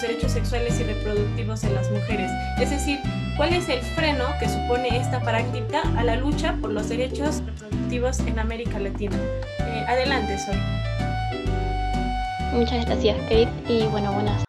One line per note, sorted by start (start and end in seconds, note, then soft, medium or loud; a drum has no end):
0.07 0.21 A#3 medium
0.07 0.22 D4 medium
0.07 0.22 D#4 medium
0.07 0.22 A#4 medium
0.07 0.21 E5 medium
0.07 ride soft
0.22 0.60 G1 medium
0.22 0.46 D3 medium
0.22 0.46 G3 medium
0.22 0.46 A#3 medium
0.22 0.46 D#4 medium
0.22 0.46 G4 medium
0.22 0.36 D#5 medium
0.22 ride medium
0.54 1.44 D5 medium
0.54 ride soft
0.68 1.09 G1 medium
0.68 0.81 D3 medium
0.68 0.82 G3 medium
0.68 0.98 A#3 medium
0.68 0.82 A#3 medium
0.68 0.98 D4 medium
0.68 0.82 D#4 medium
0.68 0.98 D#4 medium
0.68 0.82 G4 medium
0.68 0.98 G4 medium
0.68 snare medium
0.68 hi-hat pedal medium
0.68 ride medium
1.01 ride soft
1.15 1.56 A1 medium
1.15 1.39 D3 medium
1.15 1.39 G3 medium
1.15 1.39 A#3 medium
1.15 1.40 D#4 medium
1.15 1.40 G4 medium
1.15 ride medium
1.62 2.03 A#1 medium
1.62 1.75 D3 medium
1.62 1.75 G3 medium
1.62 1.75 A#3 medium
1.62 1.75 D#4 medium
1.62 1.76 G4 medium
1.62 1.97 C5 medium
1.62 snare medium
1.62 hi-hat pedal medium
1.62 ride medium
1.95 2.13 D5 medium
1.95 ride soft
2.09 2.85 C2 loud
2.09 2.33 C3 medium
2.09 2.33 G3 medium
2.09 2.33 B3 medium
2.09 2.33 E4 medium
2.09 2.33 G4 medium
2.09 2.59 F#5 loud
2.09 ride medium
2.56 2.69 C3 medium
2.56 2.69 G3 medium
2.56 2.69 B3 medium
2.56 3.29 B3 medium
2.56 3.29 C4 medium
2.56 2.69 E4 medium
2.56 3.29 E4 medium
2.56 2.70 G4 medium
2.56 3.29 G4 medium
2.56 3.07 G5 loud
2.56 snare medium
2.56 hi-hat pedal medium
2.56 ride medium
3.04 3.44 B1 medium
3.04 3.27 C3 medium
3.04 3.27 G3 soft
3.04 3.27 B3 medium
3.04 3.27 E4 medium
3.04 3.27 G4 medium
3.04 3.37 E5 medium
3.04 ride medium
3.36 3.53 F#5 loud
3.50 3.90 C2 medium
3.50 3.62 C3 medium
3.50 3.63 G3 medium
3.50 3.63 B3 medium
3.50 3.63 E4 medium
3.50 3.63 G4 medium
3.50 3.82 E5 loud
3.50 snare medium
3.50 hi-hat pedal medium
3.50 ride medium
3.82 3.99 E5 medium
3.82 snare medium
3.97 4.73 D2 medium
3.97 4.20 D3 medium
3.97 4.20 G3 medium
3.97 4.20 C4 medium
3.97 4.21 D4 medium
3.97 4.21 G4 medium
3.97 4.30 D5 loud
3.97 ride medium
4.29 5.22 F#5 loud
4.43 4.56 D3 medium
4.43 4.56 G3 medium
4.43 5.16 C4 medium
4.43 4.57 C4 medium
4.43 5.16 D4 medium
4.43 4.57 D4 medium
4.43 5.16 E4 medium
4.43 5.16 G4 medium
4.43 4.57 G4 medium
4.43 snare medium
4.43 hi-hat pedal soft
4.43 ride medium
4.75 ride medium
4.90 5.65 A1 medium
4.90 5.14 D3 medium
4.90 5.14 G3 soft
4.90 5.14 C4 medium
4.90 5.14 D4 medium
4.90 5.14 G4 medium
4.90 5.06 G5 loud
5.06 5.21 E5 medium
5.22 5.37 D5 medium
5.22 snare soft
5.37 5.50 D3 medium
5.37 5.50 G3 medium
5.37 5.51 C4 medium
5.37 5.51 D4 medium
5.37 5.51 G4 medium
5.37 5.52 B4 medium
5.37 snare medium
5.37 hi-hat pedal medium
5.37 ride medium
5.53 5.68 A4 medium
5.69 5.84 G4 medium
5.69 ride soft
5.84 6.59 G1 medium
5.84 6.08 D3 medium
5.84 6.08 F#3 medium
5.84 6.08 B3 medium
5.84 6.08 D4 medium
5.84 5.99 E4 medium
5.84 6.08 G4 medium
5.84 ride medium
6.00 6.14 D4 medium
6.15 7.06 D4 medium
6.32 6.44 D3 medium
6.32 6.44 F#3 medium
6.32 6.44 B3 medium
6.32 6.44 D4 medium
6.32 6.44 G4 medium
6.32 snare medium
6.32 hi-hat pedal medium
6.32 ride medium
6.62 6.76 B3 medium
6.62 6.76 F#4 medium
6.62 6.77 G4 medium
6.62 6.77 A4 medium
6.62 ride soft
6.78 7.53 D2 medium
6.78 7.01 D3 soft
6.78 7.02 F#3 medium
6.78 7.02 B3 medium
6.78 7.02 D4 medium
6.78 7.02 G4 medium
6.78 ride medium
7.09 7.23 B3 medium
7.09 7.24 F#4 medium
7.09 7.24 G4 medium
7.09 7.24 A4 medium
7.09 ride soft
7.25 7.37 D3 medium
7.25 7.38 F#3 medium
7.25 7.38 B3 medium
7.25 7.38 D4 medium
7.25 7.38 G4 medium
7.25 snare medium
7.25 hi-hat pedal medium
7.25 ride medium
7.57 ride soft
7.72 8.47 C2 medium
7.72 7.95 C3 medium
7.72 7.95 G3 medium
7.72 7.95 B3 medium
7.72 7.95 E4 medium
7.72 7.95 G4 medium
7.72 ride medium
8.18 8.31 C3 medium
8.18 8.31 G3 medium
8.18 8.31 B3 medium
8.18 8.31 E4 medium
8.18 8.31 G4 medium
8.18 snare medium
8.18 hi-hat pedal medium
8.18 ride medium
8.50 ride soft
8.65 9.40 G1 medium
8.65 8.88 C3 medium
8.65 8.88 G3 medium
8.65 8.89 B3 medium
8.65 8.89 E4 medium
8.65 8.89 G4 medium
8.65 ride medium
9.12 9.24 C3 medium
9.12 9.24 G3 medium
9.12 9.24 B3 medium
9.12 9.24 E4 medium
9.12 9.25 G4 medium
9.12 9.42 C5 medium
9.12 snare medium
9.12 hi-hat pedal medium
9.12 ride medium
9.44 9.61 D5 medium
9.59 10.34 D2 loud
9.59 9.82 D3 medium
9.59 9.82 G3 medium
9.59 9.82 C4 medium
9.59 9.82 D4 medium
9.59 9.82 G4 medium
9.59 10.01 F#5 medium
9.59 ride medium
10.01 10.18 D3 medium
10.01 10.18 G3 medium
10.01 10.08 F#5 medium
10.05 10.34 C4 medium
10.05 10.18 C4 medium
10.05 10.18 D4 medium
10.05 10.34 D4 medium
10.05 10.18 G4 medium
10.05 10.34 G4 medium
10.05 10.35 A4 medium
10.05 10.54 G5 loud
10.05 snare medium
10.05 hi-hat pedal medium
10.05 ride medium
10.37 ride soft
10.52 11.27 A1 medium
10.52 10.75 D3 soft
10.52 10.75 G3 medium
10.52 10.75 C4 medium
10.52 10.75 D4 medium
10.52 10.76 G4 medium
10.52 10.86 E5 medium
10.52 ride medium
10.84 11.01 D5 medium
10.99 11.11 D3 medium
10.99 11.11 G3 medium
10.99 11.11 C4 medium
10.99 11.12 D4 medium
10.99 11.12 G4 medium
10.99 11.34 F#5 loud
10.99 snare medium
10.99 hi-hat pedal medium
10.99 ride medium
11.30 11.90 B3 medium
11.30 11.90 D4 medium
11.30 11.90 F#4 medium
11.30 11.91 G4 medium
11.30 11.49 E5 medium
11.45 12.20 G1 medium
11.45 11.69 D3 medium
11.45 11.69 F#3 medium
11.45 11.69 B3 medium
11.45 11.70 D4 medium
11.45 11.70 G4 medium
11.45 12.88 F#5 loud
11.45 ride medium
11.93 12.05 D3 medium
11.93 12.05 F#3 medium
11.93 12.05 B3 medium
11.93 12.05 D4 medium
11.93 12.06 G4 medium
11.93 snare medium
11.93 hi-hat pedal medium
11.93 ride medium
12.24 ride soft
12.39 13.14 D2 medium
12.39 12.62 D3 soft
12.39 12.63 F#3 medium
12.39 12.63 B3 medium
12.39 12.63 D4 medium
12.39 12.63 G4 medium
12.39 ride medium
12.85 13.17 F#2 medium
12.85 12.99 D3 medium
12.85 12.99 F#3 medium
12.85 13.14 B3 medium
12.85 12.99 B3 medium
12.85 13.14 D4 medium
12.85 12.99 D4 medium
12.85 13.15 F#4 medium
12.85 13.15 G4 medium
12.85 12.99 G4 medium
12.85 13.20 C5 medium
12.85 hi-hat pedal medium
12.85 mid tom soft
13.02 mid tom soft
13.17 13.33 F#2 medium
13.17 13.34 D5 medium
13.17 mid tom medium
13.32 14.08 D2 medium
13.32 13.47 A2 medium
13.32 13.56 D3 medium
13.32 13.56 G3 medium
13.32 14.05 C4 medium
13.32 13.56 C4 medium
13.32 14.05 D4 medium
13.32 13.57 D4 medium
13.32 14.05 E4 medium
13.32 14.06 G4 medium
13.32 13.57 G4 medium
13.32 13.48 F#5 medium
13.32 kick medium
13.32 crash medium
13.64 13.81 G2 medium
13.64 13.82 E5 medium
13.79 14.13 C3 medium
13.79 13.92 D3 medium
13.79 13.92 G3 medium
13.79 13.93 C4 medium
13.79 13.93 D4 medium
13.79 13.93 G4 medium
13.79 14.13 G5 loud
13.79 snare medium
13.79 hi-hat pedal medium
13.79 ride medium
14.11 14.29 A2 medium
14.11 14.25 C4 medium
14.11 14.25 D4 medium
14.11 14.26 E4 medium
14.11 14.26 G4 medium
14.11 14.29 F#5 loud
14.11 ride soft
14.26 14.45 A1 medium
14.26 14.45 G2 medium
14.26 14.45 D3 soft
14.26 14.45 G3 medium
14.26 14.45 C4 soft
14.26 14.45 D4 medium
14.26 14.45 G4 medium
14.26 14.45 E5 loud
14.26 ride medium